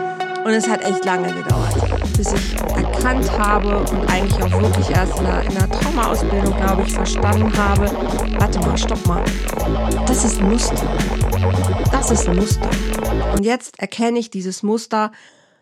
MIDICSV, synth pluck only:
0, 0, Header, 1, 2, 480
1, 0, Start_track
1, 0, Key_signature, 3, "minor"
1, 0, Tempo, 431655
1, 1665, Time_signature, 4, 2, 24, 8
1, 14887, End_track
2, 0, Start_track
2, 0, Title_t, "Synth pluck"
2, 0, Program_c, 0, 84
2, 0, Note_on_c, 0, 66, 72
2, 0, Note_on_c, 0, 78, 92
2, 205, Note_off_c, 0, 66, 0
2, 206, Note_off_c, 0, 78, 0
2, 224, Note_on_c, 0, 66, 79
2, 225, Note_on_c, 0, 78, 94
2, 686, Note_off_c, 0, 66, 0
2, 686, Note_off_c, 0, 78, 0
2, 705, Note_on_c, 0, 66, 80
2, 705, Note_on_c, 0, 78, 97
2, 926, Note_off_c, 0, 66, 0
2, 926, Note_off_c, 0, 78, 0
2, 944, Note_on_c, 0, 66, 78
2, 944, Note_on_c, 0, 78, 104
2, 1166, Note_off_c, 0, 66, 0
2, 1166, Note_off_c, 0, 78, 0
2, 1185, Note_on_c, 0, 66, 76
2, 1185, Note_on_c, 0, 78, 102
2, 1406, Note_off_c, 0, 78, 0
2, 1407, Note_off_c, 0, 66, 0
2, 1425, Note_on_c, 0, 66, 81
2, 1425, Note_on_c, 0, 78, 109
2, 1646, Note_off_c, 0, 66, 0
2, 1646, Note_off_c, 0, 78, 0
2, 14887, End_track
0, 0, End_of_file